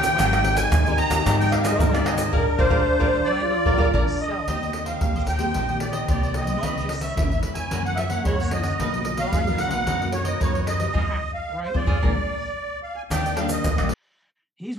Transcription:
Already playing: A#2 D#3 G5
0.02 G4 C#5 D#5, pandeiro, shaker, surdo
0.17 G#1 G#3 C4 D#4 G4 A#4 C5 D#5 G#5, pandeiro, tamborim, shaker, surdo
0.33 C5 D#5, pandeiro, tamborim, shaker
0.43 C4 G4 A#4, muted cavaquinho stroke, pandeiro
0.55 C5 D#5 G#5, pandeiro, shaker, surdo
0.72 D#2 D#3, pandeiro, tamborim, shaker, surdo
0.86 C4 G4 A#4 C5 D#5 G#5, pandeiro, shaker
0.96 G4 C5 D#5 G#5 A#5, pandeiro
1.10 D#2 C4 G4 A#4 C5 D#5 G#5, pandeiro, tamborim, shaker, surdo
1.26 G#2 G#3 C4 G4 A#4 C5 D#5 G#5, pandeiro, tamborim, shaker, surdo
1.40 C5 D#5 G5 G#5, pandeiro, shaker
1.51 C4 G4 A#4 F5, muted cavaquinho stroke, pandeiro, tamborim, surdo
1.63 C5 D#5 G#5, pandeiro, tamborim, shaker
1.79 G#2 D#3 A#4, pandeiro, shaker, surdo
1.93 C4 G4 A#4 C5 D5 D#5 G#5, pandeiro, tamborim, shaker
2.04 G4 C5 D#5 G#5, pandeiro, tamborim
2.17 C5 D#5 G#5, pandeiro, shaker, surdo
2.32 A#1 D4 F4 G#4 A#4 D5 F5, surdo
2.58 A#1 F4 G#4 A#4 C5 D5 F5, surdo
2.70 A#1 F4 G#4 A#4 D5 F5, surdo
2.99 A#1 F4 G#4 A#4 D5 F5, surdo
3.25 D5
3.41 F4
3.66 A#1 F4 G#4 A#4 D5 F5, surdo
3.77 A#1 F4 G#4 A#4 D5 F5, surdo
3.93 A#1 D4 F4 G#4 A#4 D5 F5, surdo
4.21 D#5
4.48 D#2 D#3 A#3 C4 D#4 G4 C5 D#5, pandeiro, surdo
4.61 A#3 C4 G4 C5 D#5, pandeiro
4.73 muted cavaquinho stroke, pandeiro
4.84 G4 C5 D#5 F5, pandeiro
5.01 A#1 A#2 A#3 C4 G4, pandeiro, surdo
5.16 G4 C5 D#5, pandeiro
5.27 D#2 D#4 G4 C5 D#5 G5, pandeiro
5.38 A#3 C4 G4 C5 D#5, pandeiro
5.54 A#1 D#3 D#4 G4 C5 D#5, pandeiro, surdo
5.69 A#3 C4 G4 C5 D#5, pandeiro
5.80 D5, muted cavaquinho stroke, pandeiro
5.92 G4 C5 D#5, pandeiro
6.08 C2 A#2 A#3 C4 D#4 G4 C5 D5 D#5, pandeiro, surdo
6.23 G4 C5 D#5, pandeiro
6.34 D#5, pandeiro
6.47 E3 B3 D#4 G4 C5 D#5, pandeiro
6.63 C#2 C#3 E4 B4 C#5 E5, pandeiro, surdo
6.78 B4 C#5 E5, pandeiro
6.89 muted cavaquinho stroke, pandeiro
7.01 B4 C#5 E5, pandeiro
7.17 G#1 G#2 E3 B3 D#4, pandeiro, surdo
7.32 B4 C#5 E5, pandeiro
7.43 E2 E4 B4 C#5 E5, pandeiro, surdo
7.54 B4 C#5 E5 G#5, pandeiro
7.71 F#2 E3 A#3 C#4 E4 A#4 C#5 F#5, pandeiro, surdo
7.85 A#4 C#5 F#5, pandeiro
7.97 E5, muted cavaquinho stroke, pandeiro
8.09 E3 A#3 C#4 A#4 C#5 F#5, pandeiro
8.25 F#2 C#3 E4 A#4 C#5 F#5, pandeiro, surdo
8.40 E3 A#3 C#4 A#4 C#5 F#5, pandeiro
8.51 E3 A#3 C#4 D#5, pandeiro
8.63 A#4 C#5 F#5, pandeiro
8.79 B1 B2 A#3 D#4 F#4 A#4 B4 D#5, pandeiro, surdo
8.94 A#3 D#4 F#4 A#4 B4 D#5, pandeiro
9.05 muted cavaquinho stroke, pandeiro
9.17 A#4 B4 D#5 F5, pandeiro
9.33 F#2 A#3 D#4 F#4, pandeiro, surdo
9.47 A#4 B4 D#5, pandeiro
9.58 B1 D#4 A#4 B4 D#5 F#5, pandeiro
9.71 A#3 D#4 F#4 A#4 B4 D#5, pandeiro
9.86 F#2 B2 D#4 A#4 B4 D#5, pandeiro, surdo
10.01 A#3 D#4 F#4 A#4 B4 D#5, pandeiro
10.12 C#5, muted cavaquinho stroke, pandeiro
10.25 A#4 B4 D#5, pandeiro
10.40 F#2 A#3 D#4 F#4 A#4 B4 C#5 D#5, pandeiro, surdo
10.54 A#4 B4 D#5, pandeiro
10.67 D#5, pandeiro
10.78 G#3 D#4 G4 A#4 B4 D#5, pandeiro
10.93 F2 F3 G#3 C4 F4 G#4 C5, surdo
11.34 F5
11.64 C5
11.74 F2 F3 G#3 C4 F4 G#4 C5 D5, surdo
11.86 F2 F3 G#3 C4 F4 G#4 C5, surdo
12.02 A#1 G#3 A#3 D4 G#4 A#4 D5, surdo
12.83 F5
12.96 G#5
13.10 D#2 D#3 A#3 D4 G4 D5 D#5 G5, pandeiro, tamborim, shaker, surdo
13.24 G4 D5 D#5, pandeiro, shaker
13.36 G3 A#3 D4 G4 D5 D#5 F5, pandeiro
13.49 D#5, muted cavaquinho stroke, pandeiro, shaker
13.64 D#2 A#2, pandeiro, tamborim, shaker, surdo
13.78 A#1 G3 A#3 D4 G4 D5 D#5, pandeiro, tamborim, shaker
13.89 D4 G4, pandeiro

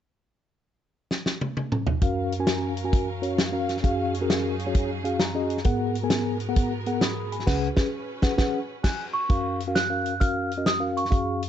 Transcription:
1.11 snare
1.26 snare
1.41 high tom
1.57 high tom
1.72 mid tom
1.87 floor tom
2.01 F#2 C#4 F#4 A#4 F5, kick, closed hi-hat
2.32 closed hi-hat
2.40 C#4 F#4 A#4 G#5
2.47 snare, closed hi-hat
2.77 closed hi-hat
2.84 C#4 F#4 A#4 G#5
2.93 kick, closed hi-hat
3.22 C#4 F#4 A#4 C#5, closed hi-hat
3.38 snare, closed hi-hat
3.52 C#4 F#4 A#4 F5
3.69 snare, closed hi-hat
3.77 snare
3.83 F#2 F#3 C#4 D#4 F#4 G#4 F5, kick, closed hi-hat
4.14 closed hi-hat
4.21 C#4 F#4 G#4 A#4
4.30 snare, closed hi-hat
4.59 closed hi-hat
4.67 C#4 F#4 G#4 C#5
4.75 kick, closed hi-hat
5.04 C#4 F#4 G#4 F5, closed hi-hat
5.19 A#5, snare, closed hi-hat
5.35 C#4 F#4 G#4 D#5
5.50 closed hi-hat
5.57 snare
5.64 G#2 B3 G#4 A#4 F#5, kick, closed hi-hat
5.95 closed hi-hat
6.04 B3 G#4 A#4 G#5
6.10 snare, closed hi-hat
6.40 closed hi-hat
6.49 B3 G#4 A#4 F#5
6.56 kick, closed hi-hat
6.86 B3 G#4 A#4 F#5, closed hi-hat
7.01 B5 D#6, snare, closed hi-hat
7.32 G#5 B5, closed hi-hat
7.40 snare
7.46 C#2 C#3 C#4 G#4 B4 F#5, kick, snare, crash
7.77 C#4 G#4 B4, kick, snare
8.22 C#4 G#4 B4 F#5, kick, snare
8.38 C#4 G#4 B4 F#5, kick, snare
8.84 G#5 F#6, kick, snare, crash
9.13 C#6
9.29 F#2 C#4 F#4 A#4 F5, kick, closed hi-hat
9.60 closed hi-hat
9.67 C#4 F#4 A#4 F5
9.75 F#6, snare, closed hi-hat
9.90 C#4 F#4 A#4 F5
10.06 closed hi-hat
10.20 C#4 F#4 A#4 F5 F6, kick, closed hi-hat
10.51 closed hi-hat
10.57 C#4 F#4 A#4 D#5
10.66 D#6, snare, closed hi-hat
10.80 C#4 F#4 A#4 F5
10.97 C#6, closed hi-hat
11.05 snare
11.10 F#2 C#4 F#4 G#4 F5, kick, closed hi-hat
11.42 closed hi-hat

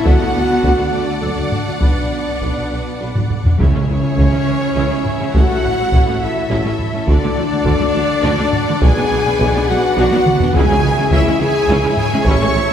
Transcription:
Already playing: A4
0.05 D2 B3 D4 F#4 A4 D5 F#5, taiko
0.21 D2 D4 F#4
0.34 D2 D4
0.49 D2 D4 F#4
0.63 D2 D4 A4, taiko
0.77 D2 D4 F#4
0.92 D2 A3 D4 D5
1.22 D2 F#3 D4 A4
1.36 D2 D4 F#4
1.52 A3, taiko low-mid
1.66 D2 D4 F#4
1.81 B1 B3 D4 B4 D5, taiko
1.96 B1 D4 F#4
2.11 B1 D4
2.26 B1 D4 F#4
2.41 B1 D4 B4, taiko
2.56 B1 D4 F#4
2.70 B1 D4
3.00 B1 D4 B4
3.15 B1 D4 F#4, taiko low-mid
3.30 taiko low-mid
3.45 B1 D4 F#4, taiko low
3.58 C#2 C#3 C#4 E4 G#4 C#5 E5, taiko
3.74 C#3 G#3 C#4
3.88 C#2 C#3 E3 G#3
4.03 C#3 G#3 C#4
4.16 C#2 C#3 C#4 E4, taiko
4.32 C#3 G#3 C#4
4.46 C#2 C#3 E3 G#3
4.61 taiko rim
4.75 C#2 C#3 C#4 E4
4.91 C#3 G#3 C#4
5.05 taiko low-mid
5.20 C#3 G#3 C#4
5.33 A1 A2 C#4 E4 F#4 A4 F#5, taiko
5.50 A2 A3 C#4
5.64 A1 A2 E3 A3
5.79 A2 A3 C#4
5.93 A1 A2 C#4 E4, taiko
6.07 A2 A3 C#4
6.20 A1 A2 E3 A3 E4 E5
6.49 A1 A2 C#4 E4
6.64 A2 A3 C#4
6.79 taiko low-mid
6.93 A2 A3 C#4
7.07 D2 D3 D4 F#4 D5 F#5, taiko
7.23 D3 A3 D4
7.36 D2 D3 F#3 A3
7.50 D3 A3 D4
7.65 D2 D3 D4 F#4, taiko
7.79 D3 A3 D4
7.94 D2 D3 F#3 A3
8.23 D2 D3 D4 F#4
8.38 D3 A3 D4
8.53 taiko low-mid
8.68 D3 A3 D4
8.80 B1 B2 D4 F#4 G#4 B4 G#5, taiko
8.96 B2 B3 D4
9.10 B1 B2 F#3 B3
9.26 B2 B3 D4, taiko rim
9.39 B1 B2 D4 F#4, taiko
9.53 B2 B3 D4
9.68 B1 B2 F#3 B3 F#4 F#5
9.96 B1 B2 D4 F#4
10.11 B2 B3 D4, taiko high
10.26 taiko mid
10.40 B2 B3 D4, taiko low
10.53 C#2 C#3 C#4 E4 G#4 C#5 E5 G#5, taiko
10.70 C#3 G#3 C#4
10.83 C#2 C#3 E3 G#3
10.97 C#3 G#3 C#4, taiko rim
11.11 C#2 C#3 C#4 E4 E5, taiko
11.27 C#3 G#3 C#4
11.39 C#2 C#3 E3 G#3 G#4 G#5
11.69 C#2 C#3 C#4 E4
11.83 C#3 G#3 C#4
11.96 G#4 G#5, taiko low-mid
12.12 C#3 G#3 C#4, taiko rim
12.25 A1 A2 C#4 E4 A4 C#5 C#6, taiko
12.41 A2 A3 C#4
12.55 A1 A2 E3 A3

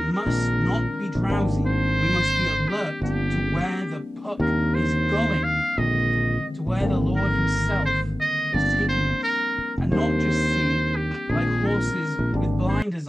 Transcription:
Already playing: F3 G3 A#3 C4 D4 A#4
0.13 A#4
0.26 A#1 D#3 F3 G#3 C4 D4
1.15 A#1
1.28 G#1 D#3 G3 A#3 C4 D4
1.66 C5
2.68 G4
3.01 G1 F3 G3 A#3 C4 D4 G4
4.39 D#2 F3 G3 A#3 C4 C#4 A#4
4.49 D4
4.74 C5
5.44 F5
5.78 A#1 D3 D#3 F3 G#3 C4 D#5
6.67 A#1
6.80 G#1 D3 D#3 G3 A#3 C4
7.16 A#4
7.85 C5
8.20 D#5
8.52 G1 F3 G3 A#3 C4 D4 D5
8.89 C5
9.23 A#4
9.58 muted fretless electric bass stroke
9.78 F1
9.91 D#2 F3 G3 A#3 C4 D4 C5
10.96 G4
11.30 A#1 D3 F3 G#3 C4 D4 G#4
11.36 D#3
11.66 A#4
12.19 A#1
12.32 G#1 D#3 G3 A#3 C4 D4
12.70 C5

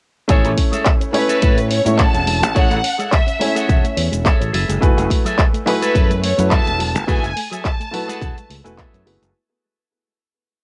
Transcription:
0.28 A1 G#3 A3 C#4 E4 G#4 A4 C#5 E5 G#5, kick, closed hi-hat, shaker
0.44 A1 A3, closed hi-hat, shaker
0.57 C#4, kick, open hi-hat
0.72 G#3 G#4 A4 C#5 E5, closed hi-hat, shaker
0.85 A3, kick, clap, closed hi-hat, shaker
1.00 C#4, closed hi-hat, shaker
1.13 G#3 A3 C#4 E4 B4 C#5 G#5, muted clean electric guitar stroke, clap, open hi-hat
1.28 A3 G#4 A4 C#5 E5, closed hi-hat, shaker
1.42 A2 G#3, kick, closed hi-hat, shaker
1.57 A3, closed hi-hat, shaker
1.70 C#4 C#5, open hi-hat
1.85 A2 G#3 A3 C#4 E4 C#5 E5, muted clean electric guitar stroke, closed hi-hat, shaker
1.98 A3 G#4 A4 C#5 F#5 A5, kick, clap, closed hi-hat, shaker
2.14 E1 C#4, closed hi-hat, shaker
2.27 G#3, open hi-hat
2.42 A1 A3, closed hi-hat, shaker
2.55 A1 G#3 A3 C#4 E4 G#4 A4 C#5 E5 F#5, kick, closed hi-hat, shaker
2.70 A1 A3, closed hi-hat, shaker
2.83 C#4, open hi-hat
2.98 G#3 G#4 A4 C#5 E5, closed hi-hat, shaker
3.12 A3 E5, kick, clap, closed hi-hat, shaker
3.27 C#4, closed hi-hat, shaker
3.39 G#3 A3 C#4 E4 C#5 G#5, muted clean electric guitar stroke, open hi-hat
3.55 A3 G#4 A4 C#5 F#5, closed hi-hat, shaker
3.68 E1 G#3, kick, closed hi-hat, shaker
3.84 A3, closed hi-hat, shaker
3.97 E2 C#4, open hi-hat
4.12 E1 G#3, muted clean electric guitar stroke, closed hi-hat, shaker
4.25 A3 G#4 A4 C#5 E5, kick, clap, closed hi-hat, shaker
4.40 A1 C#4, closed hi-hat, shaker
4.53 F#1 F#3 G#4 A4 B4 E5, open hi-hat
4.69 F#1 G#3, closed hi-hat, shaker
4.81 F#1 F#3 A3 E4 F#4 B4 G#5, kick, closed hi-hat, shaker
4.97 F#1 G#3, closed hi-hat, shaker
5.10 A3, kick, open hi-hat
5.24 F#3 G#4 A4 B4 E5, closed hi-hat, shaker
5.38 G#3, kick, clap, closed hi-hat, shaker
5.53 A3, closed hi-hat, shaker
5.66 F#3 A3 E4 F#4 B4 G#5, muted clean electric guitar stroke, clap, open hi-hat
5.81 G#3 G#4 A4 B4 E5, closed hi-hat, shaker
5.95 F#2 F#3, kick, closed hi-hat, shaker
6.10 G#3, closed hi-hat, shaker
6.23 A3 C#5, open hi-hat
6.38 F#2 F#3 A3 E4 F#4 B4 F#5, muted clean electric guitar stroke, closed hi-hat, shaker
6.50 G#3 G#4 A4 B4 E5 A5, kick, clap, closed hi-hat, shaker
6.66 E1 A3, closed hi-hat, shaker
6.79 F#3, open hi-hat
6.94 F#1 G#3, closed hi-hat, shaker
7.07 F#1 F#3 A3 E4 F#4 G#4 A4 B4 E5 G#5, kick, closed hi-hat, shaker
7.23 F#1 G#3, closed hi-hat, shaker
7.36 A3, open hi-hat
7.51 F#3 G#4 A4 B4 E5, closed hi-hat, shaker
7.64 G#3 A5, kick, clap, closed hi-hat, shaker
7.80 A3, closed hi-hat, shaker
7.91 F#3 A3 E4 F#4 B4 F#5, muted clean electric guitar stroke, open hi-hat
8.07 G#3 G#4 A4 B4 F#5, closed hi-hat, shaker
8.21 E1 F#3, kick, closed hi-hat, shaker
8.37 G#3, closed hi-hat, shaker
8.50 C#2 A3, open hi-hat
8.64 E1 A3 E4 F#4 B4 G#5, muted clean electric guitar stroke, closed hi-hat, shaker
8.77 B3 G#4 A4 B4 E5, kick, clap, closed hi-hat, shaker
8.93 F#2 B3, closed hi-hat, shaker
9.06 F#1 A3 B3 E4 F#4 G#4 B4, open hi-hat
9.22 F#1 G#3, closed hi-hat, shaker

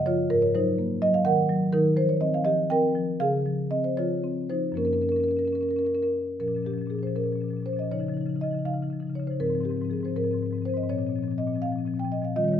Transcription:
Already playing: F#2 C#3
0.06 F3 F4 C#5
0.30 G#2 A#4
0.42 C#5
0.55 F#3 D#4 C5
0.79 A#3
1.02 F#3 D#5
1.14 F5
1.25 D#3 A#4 F#5
1.49 F#3
1.73 D#3 D#4 A#4
1.97 F3 C5
2.09 C#5
2.21 C4 D#5
2.34 F5
2.44 F3 G4 D#5
2.70 C4 A#4 G5
2.95 F3
3.20 C#3 G#4 F5
3.46 F3
3.71 C4 D#5
3.84 C5
3.97 F3 F4 C#5
4.24 C4
4.50 F3 D#4 C5
4.72 F#2 F3 A#3
4.77 C#4 A#4
4.85 C#4 A#4
4.93 C#4 A#4
5.01 C#4 A#4
5.09 C#4 A#4
5.16 C#4 A#4
5.24 A#4
5.29 C#4 A#4
5.37 C#4 A#4
5.45 C#4 A#4
5.52 C#4 A#4
5.61 C#4 A#4
5.69 C#4 A#4
5.76 C#4 A#4
5.85 C#4 A#4
5.95 C#4 A#4
6.02 C#4 A#4
6.40 A#2 F3 C#4 A#4
6.47 A#2 F3 C#4
6.55 A#2 F3 C#4
6.63 F3 C#4 G4
6.68 A#2 C#4
6.73 F3
6.78 A#2 F3 C#4
6.85 A#2 C#4
6.90 F3 C#4 G#4
6.95 A#2 F3 C#4
7.03 A#2 C#4 C5
7.07 F3
7.16 A#2 F3 C#4 A#4
7.24 A#2 F3 C#4
7.32 A#2 F3 C#4
7.41 A#2 F3 C#4
7.49 F3 C#4
7.53 A#2 C#4
7.60 A#2 F3
7.65 F3 C#4 C5
7.73 A#2 F3 C#4
7.79 A#2 C#4 D#5
7.84 F3
7.91 C#3 F3 D#4 C#5
7.99 C#3 F3 D#4
8.06 C#3 F3 D#4
8.14 C#3 F3 D#4
8.21 D#4
8.26 C#3 F3 D#4
8.35 C#3 F3 D#4
8.41 C#3 F3 D#4 D#5
8.51 C#3 F3 D#4
8.59 D#4
8.65 C#3 F3 D#4 F5
8.74 C#3 F3 D#4
8.82 C#3 F3 D#4
8.90 C#3 F3 D#4
9.00 C#3 F3 D#4
9.07 C#3 F3 D#4
9.15 D#4 C#5
9.20 C#3 F3
9.24 C#3 D#4 C5
9.30 F3 D#4
9.40 G#2 F3 C4 A#4
9.47 G#2 F3 C4
9.54 F3 C4
9.60 G#2 F3 C4
9.65 C4 G4
9.71 G#2 F3
9.77 F3 C4
9.82 G#2 C4
9.90 G#2 F3 C4 G#4
9.98 F3 C4
10.03 G#2 F3 C5
10.08 C4
10.16 G#2 F3 C4 A#4
10.24 G#2 F3 C4
10.31 G#2 F3 C4
10.39 F3 C4
10.46 C4
10.51 G#2 F3 C4
10.59 F3 C4
10.63 G#2 C5
10.68 F3 C4
10.74 G#2 F3 C4 D#5
10.84 G#2 C4
10.89 A#2 F3 C4 C#5
10.98 A#2 F3 C4
11.06 A#2 F3 C4
11.15 A#2 F3 C4
11.23 F3 C4
11.28 A#2 F3 C4
11.38 A#2 F3 C4 D#5
11.47 A#2 F3 C4
11.54 A#2 F3 C4
11.62 F3 C4 F5
11.66 A#2 C4
11.72 F3
11.76 A#2 F3 C4
11.85 A#2 F3 C4
11.94 A#2 F3 C4
11.99 A#2 G5
12.05 F3 C4
12.12 A#2 F3 C4 D#5
12.22 A#2 F3 C4 F5
12.36 D#3 G3 F4 D#5
12.44 D#3 G3 F4
12.48 F4 C#5
12.53 D#3 G3

